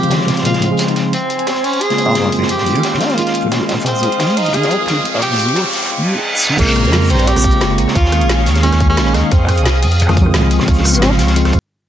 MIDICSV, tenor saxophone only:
0, 0, Header, 1, 2, 480
1, 0, Start_track
1, 0, Tempo, 340909
1, 1598, Time_signature, 4, 2, 24, 8
1, 16319, End_track
2, 0, Start_track
2, 0, Title_t, "Tenor saxophone"
2, 0, Program_c, 0, 66
2, 0, Note_on_c, 0, 67, 109
2, 351, Note_off_c, 0, 67, 0
2, 639, Note_on_c, 0, 65, 85
2, 981, Note_off_c, 0, 65, 0
2, 1597, Note_on_c, 0, 60, 91
2, 2313, Note_on_c, 0, 61, 101
2, 2334, Note_off_c, 0, 60, 0
2, 2556, Note_on_c, 0, 68, 122
2, 2577, Note_off_c, 0, 61, 0
2, 3277, Note_off_c, 0, 68, 0
2, 3519, Note_on_c, 0, 67, 106
2, 4188, Note_off_c, 0, 67, 0
2, 4479, Note_on_c, 0, 65, 95
2, 4821, Note_off_c, 0, 65, 0
2, 5449, Note_on_c, 0, 60, 97
2, 6160, Note_on_c, 0, 63, 105
2, 6181, Note_off_c, 0, 60, 0
2, 6398, Note_on_c, 0, 68, 119
2, 6419, Note_off_c, 0, 63, 0
2, 7118, Note_off_c, 0, 68, 0
2, 7356, Note_on_c, 0, 67, 110
2, 8026, Note_off_c, 0, 67, 0
2, 9279, Note_on_c, 0, 58, 100
2, 10002, Note_on_c, 0, 60, 99
2, 10023, Note_off_c, 0, 58, 0
2, 10242, Note_on_c, 0, 67, 114
2, 10263, Note_off_c, 0, 60, 0
2, 10960, Note_off_c, 0, 67, 0
2, 11198, Note_on_c, 0, 65, 105
2, 11867, Note_off_c, 0, 65, 0
2, 12149, Note_on_c, 0, 61, 99
2, 12496, Note_off_c, 0, 61, 0
2, 12524, Note_on_c, 0, 61, 95
2, 12874, Note_on_c, 0, 63, 89
2, 12895, Note_off_c, 0, 61, 0
2, 13112, Note_on_c, 0, 60, 90
2, 13133, Note_off_c, 0, 63, 0
2, 13595, Note_off_c, 0, 60, 0
2, 16319, End_track
0, 0, End_of_file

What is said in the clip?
wobei, doch, eine gab's. Aber wegen mir, klar, wenn du einfach so unglaublich absurd viel zu schnell fährst, einfach die Karre wegkonfiszieren.